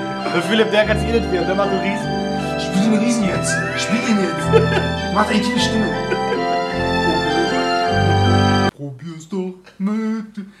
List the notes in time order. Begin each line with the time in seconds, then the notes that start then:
Already playing: C3 G3 C4 E4 C5 E5 G5 G6
0.02 E4 G4 E5
0.12 C5
0.22 F3 E5 F5 F6
0.32 G5
0.42 E3 G3 E4 G4 E5 G5 E6
0.52 C5
0.62 G3 G4 G5 G6
0.72 E4
0.82 D2 D3 F3 G3 B3 F5 F6
0.91 D4
1.01 B3
1.11 G4
1.22 B3 G4 G5
1.32 B4
1.42 G3 G5 G6
1.53 B4
1.62 F3 G3 B3 G4 F5 G5 A5 F6
1.73 B4
1.82 A3 G4 A5 A6
1.92 B3
2.02 D2 D3 G3 B3 G5 G6
2.12 D4
2.21 B3
2.31 G4
2.40 E3 B3 G4 E5 G5 E6
2.52 B4
2.73 B4
2.82 D3 G3 B3 G4 D5 F5 G5 D6
2.93 B4
3.03 G4
3.12 B3
3.21 E1 E2 E3 G3 C4 E5 E6
3.30 E4
3.41 C4
3.50 G4
3.60 E3 G3 C4 G4 E5 E6
3.71 C5
3.81 G5
3.91 C5
4.02 G3 C4 G4 G5 G6
4.11 C5
4.21 G4
4.31 C4
4.39 E1 E2 E3 A3 A5 A6
4.49 E4
4.59 C4
4.69 G4
4.78 C4 G4 G5
4.89 C5
4.98 G3 G5 G6
5.09 C5
5.18 B3 C4 G4 G5 B5 B6
5.29 C5
5.38 G4
5.47 C4
5.56 F1 F2 F3 A3 C4 A5 A6
5.75 F4
5.84 A4
5.94 G3 C4 F4 C5 G5 B5 G6
6.04 F5
6.14 A5
6.34 F3 C4 F4 F5 A5 F6
6.44 F5
6.54 C5
6.63 A4
6.72 F1 F2 F3 A3 C4 A5 A6
6.81 C4
6.90 F4
7.00 A4
7.10 C4 F4 C5 F5
7.20 F5
7.30 G3 G5 G6
7.40 C6
7.50 F3 C4 F4 F5 A5 F6
7.78 A4
7.86 G1 G2 F3 G3 B3 G5 G6
7.96 D3
8.06 B3
8.15 F4
8.25 B3 F4 D5 E5
8.34 B4
8.44 F5
8.55 D6
8.65 B3 F4 D5 F5